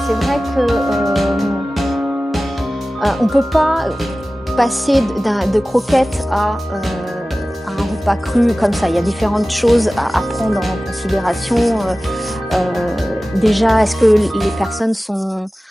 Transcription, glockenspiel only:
0.00 C#6
0.59 C#6
0.69 F6
0.93 F6
2.58 C6
2.95 D#6
3.30 F6
3.52 D#6
4.47 D#6
4.95 C6
6.38 D#6
6.75 G6
7.08 G#6
7.31 G6
8.26 G6
8.73 D#6
10.16 D#6
10.53 G6
10.87 G#6
11.11 G6
12.05 D#6
12.42 G6
12.76 G#6
12.99 G6
13.94 C#6
14.30 D#6
14.64 F6

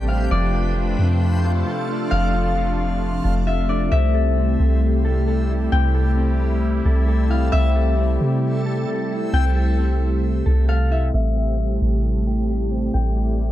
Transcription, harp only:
0.08 F5
0.31 D5
2.11 F5
3.47 E5
3.69 D5
3.92 E5
5.72 G5
7.30 F5
7.52 E5
9.34 G5
10.69 F5
10.92 E5
11.14 E5
12.94 G5

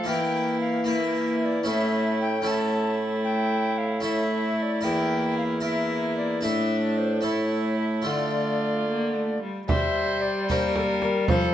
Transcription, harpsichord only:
0.04 E3 A#3 E4 A#4
0.84 A#3 E4 A#4
1.63 A2 C#4 E4 A4
2.42 C#4 E4 A4
4.00 C#4 E4 A4
4.81 E2 E4 A#4
5.60 E4 A#4
6.41 A2 D4 E4 A4
7.21 A3 E4 A4
8.02 D3 A3 F4 A4
9.68 G3
10.49 A#3 D4 G4
11.29 F3

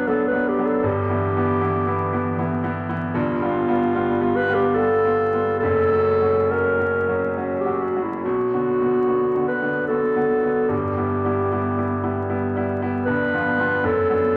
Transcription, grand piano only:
Already playing: B1 F#3 B3 D4
0.08 F#3 B3 D4
0.33 F#3 B3 D4
0.58 F#3 B3 D4
0.82 G1 G2
1.09 E3 B3 E4
1.37 E3 B3 E4
1.61 E3 B3 E4
1.87 E3 B3 E4
2.13 E3 B3 E4
2.38 E3 B3 E4
2.63 E3 B3 E4
2.89 E3 B3 E4
3.14 G1 G2
3.42 G3 B3 F4
3.68 G3 B3 F4
3.94 G3 B3 F4
4.21 G3 B3 F4
4.49 G3 B3 F4
4.76 G3 B3 F4
5.04 G3 B3 F4
5.33 G3 B3 F4
5.62 F#1 F#2
5.92 F#3 C#4 F#4
6.22 F#3 C#4 F#4
6.50 F#3 C#4 F#4
6.79 F#3 C#4 F#4
7.09 F#3 C#4 F#4
7.37 F#3 C#4 F#4
7.66 F#3 C#4 F#4
7.96 F#3 C#4 F#4
8.25 B1
8.54 D3 B3 F#4
8.81 D3 B3 F#4
9.08 D3 B3 F#4
9.35 D3 B3 F#4
9.62 D3 B3 F#4
9.89 D3 B3 F#4
10.16 D3 B3 F#4
10.43 D3 B3 F#4
10.68 G1 G2
10.97 G3 B3 E4
11.24 G3 B3 E4
11.51 G3 B3 E4
11.77 G3 B3 E4
12.03 G3 B3 E4
12.30 G3 B3 E4
12.56 G3 B3 E4
12.82 G3 B3 E4
13.07 G1 G2
13.33 F3 B3 F4
13.58 F3 B3 F4
13.84 F#2
14.10 F#3 B3 D4

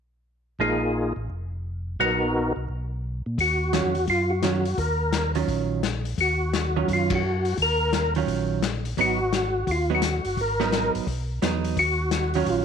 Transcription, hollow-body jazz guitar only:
0.60 F3 G#3 D#4
2.00 F#3 B3 D#4
3.73 D#3 F#3 C#4 F4
4.43 D#3 F#3 C#4 F4
5.35 D#3 F#3 C#4 F4
6.76 D#3 F#3 C#4 F4
8.16 D#3 F#3 C#4 F4
8.98 F#3 B3 D#4
9.90 F#3 B3 D#4
10.60 F#3 B3 D#4
11.42 F#3 B3 D#4
12.35 D#3 F#3 C#4 F4

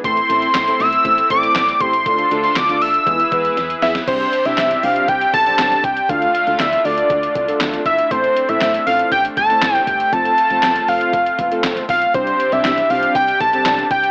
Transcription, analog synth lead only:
0.05 C6
0.80 E6
1.31 D6
1.81 C6
2.44 C6
2.57 D6
2.82 E6
3.83 E5
4.08 C5
4.46 E5
4.83 F5
5.09 G5
5.34 A5
5.84 G5
6.09 F5
6.60 E5
6.85 D5
7.86 E5
8.11 C5
8.49 E5
8.87 F5
9.12 G5
9.37 A5
9.75 G5
9.88 G5
10.13 A5
10.89 F5
11.90 F5
12.15 C5
12.53 E5
12.90 F5
13.16 G5
13.41 A5
13.91 G5

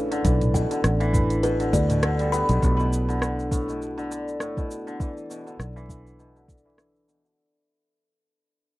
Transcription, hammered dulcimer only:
Already playing: C#3
0.11 D3
0.25 E3
0.54 B2
0.71 D3
1.00 E3
1.13 E3
1.43 B2
1.60 D3
1.90 B2
2.03 D3
2.19 G3
2.33 B3
2.49 B2
2.62 A2
2.79 B2
3.09 D3
3.22 D3
3.51 A2
3.68 B2
3.98 D3
4.11 D3
4.41 A2
4.57 B2
4.87 D3
5.00 E3
5.30 B2
5.47 D3
5.76 E3
5.89 E3
6.19 B2
6.36 D3
6.65 E3
6.78 E3
7.08 B2
7.24 D3

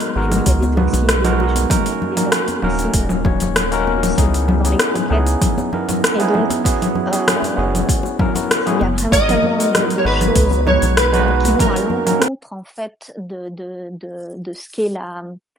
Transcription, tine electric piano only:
Already playing: G#3 B3 D#4 F#4 A#4
0.15 G#3 B3 D#4 F#4 A#4
0.77 G#3 B3 D#4 F#4 B4
1.24 G#3 B3 D#4 F#4 A#4
1.69 A#3 C#4 D#4 F#4 A#4
2.16 A#3 C#4 D#4 F#4 A#4
2.62 A#3 C#4 D#4 F#4 A#4
3.24 A#3 C#4 D#4 F#4 C#5
3.71 A#3 C#4 D#4 F#4 A#4
4.17 B3 C#4 D#4 E4 G#4
4.64 B3 C#4 D#4 E4 G#4
5.10 B3 C#4 D#4 E4 G#4
5.73 B3 C#4 D#4 E4 A#4
6.19 B3 C#4 D#4 E4 G#4
6.64 B3 C#4 E4 F#4 G#4
7.11 B3 C#4 E4 F#4 G#4
7.56 B3 C#4 E4 F#4 G#4
8.19 B3 C#4 E4 F#4 A#4
8.34 B3 C#4 E4 F#4 A#4
8.65 B3 C#4 E4 F#4 G#4
9.11 G#3 B3 D#4 F#4 A#4
9.58 G#3 B3 D#4 F#4 A#4
10.03 G#3 B3 D#4 F#4 B4
10.65 G#3 B3 D#4 F#4 B4
11.12 G#3 B3 D#4 F#4 B4
11.58 A#3 C#4 D#4 F#4 A#4
12.05 A#3 C#4 D#4 F#4 A#4

